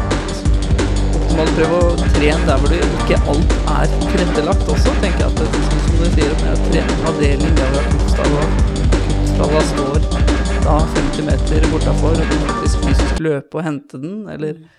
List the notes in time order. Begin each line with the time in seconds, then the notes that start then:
Already playing: G1 G3 D4 G4 D5
0.11 snare, closed hi-hat, open hi-hat
0.20 snare, tambourine
0.28 snare, closed hi-hat, tambourine
0.37 snare
0.45 G1 A#4, kick, closed hi-hat
0.54 tambourine
0.62 snare, closed hi-hat, tambourine
0.71 kick, closed hi-hat
0.79 snare, closed hi-hat
0.88 tambourine
0.96 snare, closed hi-hat, tambourine
1.13 closed hi-hat
1.22 snare
1.30 A#1, snare, closed hi-hat, tambourine
1.39 snare, closed hi-hat
1.47 snare, closed hi-hat
1.55 snare, tambourine
1.64 A#3 G4 D5, snare, closed hi-hat, tambourine
1.72 snare
1.81 kick, closed hi-hat
1.89 snare, tambourine
1.98 A#1, snare, closed hi-hat, tambourine
2.06 kick
2.15 snare, closed hi-hat
2.23 tambourine
2.32 snare, open hi-hat, tambourine
2.49 G1, kick, closed hi-hat
2.57 snare, open hi-hat
2.66 A#1, kick, closed hi-hat, tambourine
2.74 closed hi-hat
2.83 snare, closed hi-hat, open hi-hat
2.91 snare, tambourine
2.99 G1 A#3 G4 D5, snare, closed hi-hat, tambourine
3.08 snare
3.16 G1 D5, kick, closed hi-hat
3.25 tambourine
3.33 snare, closed hi-hat, tambourine
3.42 kick, closed hi-hat
3.50 snare, closed hi-hat
3.59 tambourine
3.67 snare, closed hi-hat, tambourine
3.84 closed hi-hat
3.93 snare
4.01 A#1, snare, closed hi-hat, tambourine
4.10 snare, closed hi-hat
4.18 snare, closed hi-hat
4.27 snare, tambourine
4.35 A#3 G4 D5, snare, closed hi-hat, tambourine
4.44 snare
4.52 kick, closed hi-hat
4.61 snare, tambourine
4.69 A#1, snare, closed hi-hat, tambourine
4.77 kick
4.86 snare, closed hi-hat
4.94 tambourine
5.03 snare, closed hi-hat, open hi-hat, tambourine
5.20 kick, snare, closed hi-hat
5.28 tambourine
5.37 G1 A#3 G4 D5, kick, snare, closed hi-hat, tambourine
5.45 snare, closed hi-hat
5.54 snare, closed hi-hat
5.62 snare, closed hi-hat, tambourine
5.71 snare, closed hi-hat, tambourine
5.79 snare, closed hi-hat
5.88 G1 A#4, kick, closed hi-hat, crash
5.96 tambourine
6.05 snare, closed hi-hat, tambourine
6.13 kick, closed hi-hat
6.21 snare, closed hi-hat
6.30 tambourine
6.38 snare, closed hi-hat, tambourine
6.55 closed hi-hat
6.64 snare
6.72 A#1, snare, closed hi-hat, tambourine
6.81 snare, closed hi-hat
6.89 snare, closed hi-hat
6.98 snare, tambourine
7.06 A#3 G4 D5, snare, closed hi-hat, tambourine
7.15 snare
7.23 kick, closed hi-hat
7.32 snare, tambourine
7.40 A#1, snare, closed hi-hat, tambourine
7.49 kick
7.57 snare, closed hi-hat
7.66 tambourine
7.74 snare, open hi-hat, tambourine
7.91 G1, kick, closed hi-hat
7.99 snare, open hi-hat
8.08 A#1, kick, closed hi-hat, tambourine
8.16 closed hi-hat
8.25 snare, closed hi-hat, open hi-hat
8.33 snare, tambourine
8.42 G1 A#3 G4 D5, snare, closed hi-hat, tambourine
8.50 snare
8.59 G1 D5, kick, closed hi-hat
8.67 tambourine
8.76 snare, closed hi-hat, tambourine
8.84 kick, closed hi-hat
8.93 snare, closed hi-hat
9.01 tambourine
9.10 snare, closed hi-hat, tambourine
9.27 closed hi-hat
9.35 snare
9.43 A#1, snare, closed hi-hat, tambourine
9.52 snare, closed hi-hat
9.60 snare, closed hi-hat
9.69 snare, tambourine
9.77 A#3 G4 D5, snare, closed hi-hat, tambourine
9.86 snare
9.94 kick, closed hi-hat
10.03 snare, tambourine
10.11 A#1, snare, closed hi-hat, tambourine
10.20 kick
10.28 snare, closed hi-hat
10.37 tambourine
10.45 closed hi-hat, open hi-hat, tambourine
10.62 G1, kick, closed hi-hat
10.71 closed hi-hat
10.79 A#3 G4 D5, kick, closed hi-hat, tambourine
10.96 snare, closed hi-hat, open hi-hat
11.05 snare, tambourine
11.13 snare, closed hi-hat, tambourine
11.22 snare
11.30 G1 A#4, kick, closed hi-hat
11.39 tambourine
11.47 snare, closed hi-hat, tambourine
11.55 kick, closed hi-hat
11.64 snare, closed hi-hat
11.72 tambourine
11.81 snare, closed hi-hat, tambourine
11.98 closed hi-hat
12.06 snare
12.15 A#1, snare, closed hi-hat, tambourine
12.23 snare, closed hi-hat
12.32 snare, closed hi-hat
12.40 snare, tambourine
12.49 A#3 G4 D5, snare, closed hi-hat, tambourine
12.57 snare
12.66 kick, closed hi-hat
12.74 snare, tambourine
12.83 A#1, snare, closed hi-hat, tambourine
12.91 kick
13.00 snare, closed hi-hat
13.08 tambourine